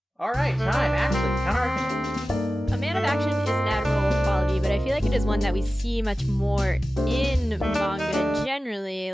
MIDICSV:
0, 0, Header, 1, 5, 480
1, 0, Start_track
1, 0, Tempo, 389610
1, 420, Time_signature, 3, 2, 24, 8
1, 10449, End_track
2, 0, Start_track
2, 0, Title_t, "Grand piano"
2, 0, Program_c, 0, 0
2, 1357, Note_on_c, 0, 55, 67
2, 1361, Note_on_c, 0, 60, 61
2, 1362, Note_on_c, 0, 65, 61
2, 1366, Note_on_c, 0, 70, 78
2, 1645, Note_off_c, 0, 55, 0
2, 1647, Note_off_c, 0, 60, 0
2, 1648, Note_off_c, 0, 65, 0
2, 1650, Note_off_c, 0, 70, 0
2, 2340, Note_on_c, 0, 57, 54
2, 2342, Note_on_c, 0, 62, 45
2, 2344, Note_on_c, 0, 67, 53
2, 2350, Note_on_c, 0, 72, 61
2, 2617, Note_off_c, 0, 57, 0
2, 2618, Note_off_c, 0, 62, 0
2, 2619, Note_off_c, 0, 67, 0
2, 2622, Note_off_c, 0, 72, 0
2, 2826, Note_on_c, 0, 58, 68
2, 2826, Note_on_c, 0, 63, 60
2, 2832, Note_on_c, 0, 74, 75
2, 2833, Note_on_c, 0, 69, 58
2, 3549, Note_off_c, 0, 63, 0
2, 3550, Note_off_c, 0, 58, 0
2, 3552, Note_off_c, 0, 74, 0
2, 3553, Note_off_c, 0, 69, 0
2, 3787, Note_on_c, 0, 58, 55
2, 3793, Note_on_c, 0, 63, 51
2, 3793, Note_on_c, 0, 69, 46
2, 3795, Note_on_c, 0, 74, 57
2, 4061, Note_off_c, 0, 58, 0
2, 4064, Note_off_c, 0, 63, 0
2, 4064, Note_off_c, 0, 69, 0
2, 4065, Note_off_c, 0, 74, 0
2, 4266, Note_on_c, 0, 60, 64
2, 4272, Note_on_c, 0, 65, 62
2, 4274, Note_on_c, 0, 75, 74
2, 4275, Note_on_c, 0, 70, 60
2, 4989, Note_off_c, 0, 60, 0
2, 4992, Note_off_c, 0, 65, 0
2, 4994, Note_off_c, 0, 70, 0
2, 4994, Note_off_c, 0, 75, 0
2, 5053, Note_on_c, 0, 57, 58
2, 5055, Note_on_c, 0, 62, 49
2, 5057, Note_on_c, 0, 72, 62
2, 5059, Note_on_c, 0, 67, 50
2, 5670, Note_off_c, 0, 57, 0
2, 5671, Note_off_c, 0, 62, 0
2, 5672, Note_off_c, 0, 72, 0
2, 5673, Note_off_c, 0, 67, 0
2, 5714, Note_on_c, 0, 65, 57
2, 5716, Note_on_c, 0, 60, 61
2, 5717, Note_on_c, 0, 70, 56
2, 5730, Note_on_c, 0, 75, 72
2, 5984, Note_off_c, 0, 65, 0
2, 5985, Note_off_c, 0, 60, 0
2, 5985, Note_off_c, 0, 70, 0
2, 5992, Note_off_c, 0, 75, 0
2, 6190, Note_on_c, 0, 56, 54
2, 6195, Note_on_c, 0, 66, 50
2, 6196, Note_on_c, 0, 61, 52
2, 6203, Note_on_c, 0, 71, 60
2, 6462, Note_off_c, 0, 56, 0
2, 6464, Note_off_c, 0, 66, 0
2, 6465, Note_off_c, 0, 61, 0
2, 6468, Note_off_c, 0, 71, 0
2, 6505, Note_on_c, 0, 57, 55
2, 6509, Note_on_c, 0, 62, 52
2, 6511, Note_on_c, 0, 67, 48
2, 6518, Note_on_c, 0, 72, 57
2, 6915, Note_off_c, 0, 57, 0
2, 6917, Note_off_c, 0, 62, 0
2, 6918, Note_off_c, 0, 67, 0
2, 6922, Note_off_c, 0, 72, 0
2, 8579, Note_on_c, 0, 57, 70
2, 8581, Note_on_c, 0, 67, 61
2, 8586, Note_on_c, 0, 62, 61
2, 8591, Note_on_c, 0, 72, 74
2, 8855, Note_off_c, 0, 57, 0
2, 8856, Note_off_c, 0, 67, 0
2, 8859, Note_off_c, 0, 62, 0
2, 8861, Note_off_c, 0, 72, 0
2, 9365, Note_on_c, 0, 58, 65
2, 9371, Note_on_c, 0, 63, 58
2, 9374, Note_on_c, 0, 69, 60
2, 9380, Note_on_c, 0, 74, 65
2, 9984, Note_off_c, 0, 58, 0
2, 9987, Note_off_c, 0, 63, 0
2, 9988, Note_off_c, 0, 69, 0
2, 9991, Note_off_c, 0, 74, 0
2, 10011, Note_on_c, 0, 57, 76
2, 10019, Note_on_c, 0, 62, 69
2, 10024, Note_on_c, 0, 67, 72
2, 10025, Note_on_c, 0, 75, 80
2, 10290, Note_off_c, 0, 57, 0
2, 10294, Note_off_c, 0, 62, 0
2, 10297, Note_off_c, 0, 67, 0
2, 10297, Note_off_c, 0, 75, 0
2, 10449, End_track
3, 0, Start_track
3, 0, Title_t, "Tenor saxophone"
3, 0, Program_c, 1, 66
3, 727, Note_on_c, 1, 57, 75
3, 889, Note_off_c, 1, 57, 0
3, 912, Note_on_c, 1, 62, 92
3, 1354, Note_off_c, 1, 62, 0
3, 1402, Note_on_c, 1, 60, 84
3, 1839, Note_off_c, 1, 60, 0
3, 1890, Note_on_c, 1, 60, 84
3, 2787, Note_off_c, 1, 60, 0
3, 3616, Note_on_c, 1, 57, 83
3, 3796, Note_on_c, 1, 62, 103
3, 3815, Note_off_c, 1, 57, 0
3, 4262, Note_off_c, 1, 62, 0
3, 4269, Note_on_c, 1, 60, 80
3, 4713, Note_off_c, 1, 60, 0
3, 4740, Note_on_c, 1, 62, 93
3, 5652, Note_off_c, 1, 62, 0
3, 9393, Note_on_c, 1, 57, 74
3, 9542, Note_off_c, 1, 57, 0
3, 9550, Note_on_c, 1, 62, 97
3, 9686, Note_off_c, 1, 62, 0
3, 9842, Note_on_c, 1, 63, 87
3, 10005, Note_off_c, 1, 63, 0
3, 10024, Note_on_c, 1, 62, 88
3, 10449, Note_off_c, 1, 62, 0
3, 10449, End_track
4, 0, Start_track
4, 0, Title_t, "Upright bass"
4, 0, Program_c, 2, 32
4, 418, Note_on_c, 2, 36, 76
4, 1811, Note_off_c, 2, 36, 0
4, 1858, Note_on_c, 2, 39, 82
4, 2771, Note_off_c, 2, 39, 0
4, 2815, Note_on_c, 2, 43, 71
4, 3265, Note_off_c, 2, 43, 0
4, 3294, Note_on_c, 2, 43, 86
4, 4516, Note_off_c, 2, 43, 0
4, 4568, Note_on_c, 2, 35, 66
4, 4720, Note_off_c, 2, 35, 0
4, 4727, Note_on_c, 2, 36, 76
4, 5952, Note_off_c, 2, 36, 0
4, 6004, Note_on_c, 2, 34, 62
4, 6150, Note_off_c, 2, 34, 0
4, 6158, Note_on_c, 2, 31, 80
4, 7560, Note_off_c, 2, 31, 0
4, 7607, Note_on_c, 2, 36, 79
4, 9004, Note_off_c, 2, 36, 0
4, 9039, Note_on_c, 2, 39, 80
4, 10265, Note_off_c, 2, 39, 0
4, 10311, Note_on_c, 2, 38, 67
4, 10449, Note_off_c, 2, 38, 0
4, 10449, End_track
5, 0, Start_track
5, 0, Title_t, "Drums"
5, 417, Note_on_c, 9, 46, 38
5, 540, Note_off_c, 9, 46, 0
5, 890, Note_on_c, 9, 42, 54
5, 1014, Note_off_c, 9, 42, 0
5, 1205, Note_on_c, 9, 46, 37
5, 1328, Note_off_c, 9, 46, 0
5, 1377, Note_on_c, 9, 42, 52
5, 1500, Note_off_c, 9, 42, 0
5, 1688, Note_on_c, 9, 46, 37
5, 1812, Note_off_c, 9, 46, 0
5, 1856, Note_on_c, 9, 46, 44
5, 1979, Note_off_c, 9, 46, 0
5, 2171, Note_on_c, 9, 38, 32
5, 2294, Note_off_c, 9, 38, 0
5, 2332, Note_on_c, 9, 42, 47
5, 2455, Note_off_c, 9, 42, 0
5, 2500, Note_on_c, 9, 38, 28
5, 2623, Note_off_c, 9, 38, 0
5, 2638, Note_on_c, 9, 46, 39
5, 2664, Note_on_c, 9, 38, 41
5, 2761, Note_off_c, 9, 46, 0
5, 2787, Note_off_c, 9, 38, 0
5, 2821, Note_on_c, 9, 46, 45
5, 2944, Note_off_c, 9, 46, 0
5, 3305, Note_on_c, 9, 46, 41
5, 3428, Note_off_c, 9, 46, 0
5, 3784, Note_on_c, 9, 42, 51
5, 3907, Note_off_c, 9, 42, 0
5, 4085, Note_on_c, 9, 46, 39
5, 4209, Note_off_c, 9, 46, 0
5, 4263, Note_on_c, 9, 42, 47
5, 4386, Note_off_c, 9, 42, 0
5, 4566, Note_on_c, 9, 46, 32
5, 4689, Note_off_c, 9, 46, 0
5, 4739, Note_on_c, 9, 46, 43
5, 4862, Note_off_c, 9, 46, 0
5, 5051, Note_on_c, 9, 38, 45
5, 5174, Note_off_c, 9, 38, 0
5, 5223, Note_on_c, 9, 42, 48
5, 5346, Note_off_c, 9, 42, 0
5, 5528, Note_on_c, 9, 46, 37
5, 5651, Note_off_c, 9, 46, 0
5, 5710, Note_on_c, 9, 42, 48
5, 5833, Note_off_c, 9, 42, 0
5, 6017, Note_on_c, 9, 46, 34
5, 6140, Note_off_c, 9, 46, 0
5, 6191, Note_on_c, 9, 46, 39
5, 6314, Note_off_c, 9, 46, 0
5, 6664, Note_on_c, 9, 42, 50
5, 6787, Note_off_c, 9, 42, 0
5, 6966, Note_on_c, 9, 46, 36
5, 7089, Note_off_c, 9, 46, 0
5, 7137, Note_on_c, 9, 42, 47
5, 7260, Note_off_c, 9, 42, 0
5, 7447, Note_on_c, 9, 46, 34
5, 7571, Note_off_c, 9, 46, 0
5, 7620, Note_on_c, 9, 46, 39
5, 7743, Note_off_c, 9, 46, 0
5, 8103, Note_on_c, 9, 42, 54
5, 8109, Note_on_c, 9, 38, 34
5, 8226, Note_off_c, 9, 42, 0
5, 8232, Note_off_c, 9, 38, 0
5, 8406, Note_on_c, 9, 46, 34
5, 8410, Note_on_c, 9, 36, 52
5, 8529, Note_off_c, 9, 46, 0
5, 8533, Note_off_c, 9, 36, 0
5, 8581, Note_on_c, 9, 46, 42
5, 8704, Note_off_c, 9, 46, 0
5, 8744, Note_on_c, 9, 38, 28
5, 8867, Note_off_c, 9, 38, 0
5, 8905, Note_on_c, 9, 38, 42
5, 9028, Note_off_c, 9, 38, 0
5, 9058, Note_on_c, 9, 46, 46
5, 9182, Note_off_c, 9, 46, 0
5, 9368, Note_on_c, 9, 36, 39
5, 9491, Note_off_c, 9, 36, 0
5, 9537, Note_on_c, 9, 42, 52
5, 9660, Note_off_c, 9, 42, 0
5, 9837, Note_on_c, 9, 46, 38
5, 9961, Note_off_c, 9, 46, 0
5, 10010, Note_on_c, 9, 42, 55
5, 10133, Note_off_c, 9, 42, 0
5, 10320, Note_on_c, 9, 46, 35
5, 10443, Note_off_c, 9, 46, 0
5, 10449, End_track
0, 0, End_of_file